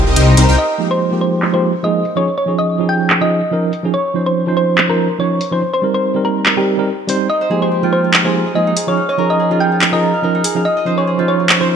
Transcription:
Already playing: D#4 F4 G4 A#4 D#5 F5 G5
0.07 C2 C4 D#4 G4 A#4 C5 D#5
0.16 C2 C4 D#4 G4 A#4 C5 D#5, closed hi-hat
0.28 D#4
0.37 C2 C4 D#4 G4 A#4 C5, open hi-hat
0.49 C2 C4 D#4 G4 A#4 G5
0.58 D#5
0.78 F3 G#3 A#3 D#4 G4
0.91 C5
1.11 F3 G#3 A#3 D#4 G4
1.21 C5
1.42 clap
1.53 F3 G#3 A#3 D#4 G4 C5
1.83 F3 G#3 A#3 D#4 G#4 D#5
2.05 open hi-hat
2.16 F3 C#4 D#4 G#4 C#5
2.38 C#5
2.46 F3 C#4 D#4 G#4
2.59 D#5
2.79 F3 C#4 D#4 G#4
2.89 G5
3.10 clap
3.21 F3 C#4 D#4 G#4 D#5
3.51 F3 C#4 D#4 A#4
3.73 open hi-hat
3.83 F3 C#4 D#4 G#4
3.94 C#5
4.14 F3 C#4 D#4 C5
4.26 C5
4.46 F3 C#4 D#4 C5
4.57 C5
4.78 clap
4.88 F3 C#4 D#4 A#4 C5
5.19 F3 C#4 D#4 C#5
5.41 open hi-hat
5.51 F3 C#4 D#4 C5
5.74 C5
5.82 G3 C4 D#4 A#4
5.94 C5
6.14 G3 C4 D#4 A#4
6.25 A#4
6.46 clap
6.56 G3 C4 D#4 G4 A#4
6.77 G3 C4 D#4 A#4
7.08 G3 C4 D#4 C5, open hi-hat
7.29 D#4 D#5
7.41 C5
7.50 F3 G#3 A#3 D#4 G4 G#4
7.62 G4 C5
7.72 G4
7.82 F3 G#3 A#3 D#4 F4 G5
7.93 D#4 C5
8.04 F4
8.13 D#4, clap
8.24 F3 G#3 A#3 D#4 G4 G#4 C5
8.34 F4
8.46 D#5
8.54 F3 G#3 A#3 D#4 G#4 D#5
8.67 D#4
8.76 G#4, open hi-hat
8.87 F3 C#4 D#4 G#4 C#5 F5
8.97 D#4
9.09 C#5 D#5
9.17 F3 C#4 D#4 G#4 A#4
9.30 G#4 D#5
9.39 G#4
9.50 F3 C#4 D#4 F4 G#4
9.60 D#4 G5
9.72 F4
9.81 D#4, clap
9.92 F3 C#4 D#4 G#4 A#4 D#5
10.02 F4
10.14 F5
10.22 F3 C#4 D#4 A#4
10.35 D#4
10.44 G#4, open hi-hat
10.55 F3 C#4 D#4 G#4 F5
10.65 D#4 D#5
10.77 D#5
10.85 F3 C#4 D#4 C5
10.98 G#4 C#5
11.07 G#4
11.18 F3 C#4 D#4 F4 C5
11.28 D#4 C#5
11.40 F4
11.49 D#4, clap
11.60 F3 C#4 D#4 C5
11.70 F4

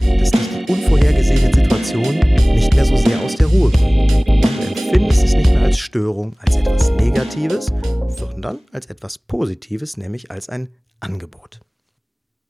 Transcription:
Already playing: F#3 A#3 C#4 F4 F#4
0.00 F1
0.31 F#3 A#3 C#4 F4 F#4, snare, closed hi-hat
0.67 F#3 A#3 C#4 F4 F#4, open hi-hat
0.86 F#1
1.00 F1 F3 G#3 C4 D#4 F4, kick, closed hi-hat
1.36 closed hi-hat
1.53 G#1, kick
1.70 snare, closed hi-hat
2.04 closed hi-hat
2.22 G#1, kick
2.36 D#1 G3 A#3 C#4 D#4 G4, kick, closed hi-hat
2.71 D#1 G3 A#3 C#4 D#4 G4, kick, closed hi-hat
3.05 snare, closed hi-hat
3.40 A1, kick, open hi-hat
3.72 G#1 G#3 A#3 C4 D#4 G4, kick, closed hi-hat
4.09 closed hi-hat
4.26 G#1 G#3 A#3 C4 D#4 G4
4.42 snare, closed hi-hat
4.61 closed hi-hat
4.75 G#3 A#3 C4 D#4 G4, closed hi-hat
4.95 A#1, kick
5.10 F#1 F#3 A#3 C#4 F4 F#4, kick, closed hi-hat
5.44 F1, kick, closed hi-hat
6.46 F1 G#3 C4 D#4 F4 G#4, kick, closed hi-hat
6.66 C5
6.80 A#4, kick, closed hi-hat
6.99 G#1, kick
7.15 snare, closed hi-hat
7.49 C5, closed hi-hat
7.67 G#1, kick
7.81 A#1 A#3 C4 C#4 F4 G#4 A#4, closed hi-hat
8.01 C5
8.16 A#1 G#3 A#3 C#4 F4 G#4 C#5, closed hi-hat
8.51 snare, closed hi-hat
8.85 B1, closed hi-hat

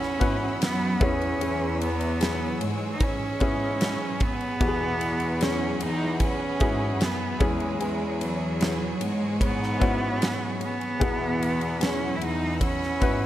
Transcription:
Already playing: B2 E3 B3 C#4 F#4 G#4 B4 F#5 B5 E6
0.02 snare
0.19 G#2 B3 E4 F#4 B4, kick, ride
0.59 F#2 B4, snare, ride
0.64 B3
1.00 E2 E3 B3 C#4 E4 G#4 C#5, kick, ride
1.21 ride
1.40 E2 E3 G#4, ride
1.81 B3 B4, ride
2.01 ride
2.20 G#4, snare, ride
2.60 G#2 G#3 B3 C#6, ride
2.95 D#4
3.00 C#4 B4, kick, ride
3.40 G#2 B3 C#4 E4 G#4, kick, ride
3.81 B4, snare, ride
4.20 B3, kick, ride
4.41 ride
4.60 E2 B2 E3 B3 F#4 G4 G#4 F#5 B5, kick, ride
4.68 G#4
5.01 B4, ride
5.20 ride
5.41 C#4 G#4, snare, ride
5.80 E2 B3 D#4, ride
6.20 C#4 B4, kick, ride
6.60 G#2 B3 E4 F#4 G#4, kick, ride
7.00 F#2 B3 B4, snare, ride
7.40 E2 E3 G#3 B3 C#4 E4 G#4 C#5, kick, ride
7.60 ride
7.80 E2 E3 G#4, ride
8.21 F#3 B4, ride
8.61 G#4, snare, ride
9.00 G#2 G#3 B3 C#6, ride
9.41 B3 B4, kick, ride
9.63 snare
9.80 B3 C#4 E4 F#4, kick, ride
10.21 B4, snare, ride
10.60 B3, ride
10.81 ride
10.99 E2 B2 E3 B3 F#4 G#4 F#5 B5 E6, kick, ride
11.40 B4, ride
11.61 ride
11.80 C#4 G#4, snare, ride
12.15 E4
12.20 E2 B3 D#4, ride
12.61 C#4 B4, kick, ride
12.83 snare
13.00 G#2 B3 E4 F#4 B4, kick, ride

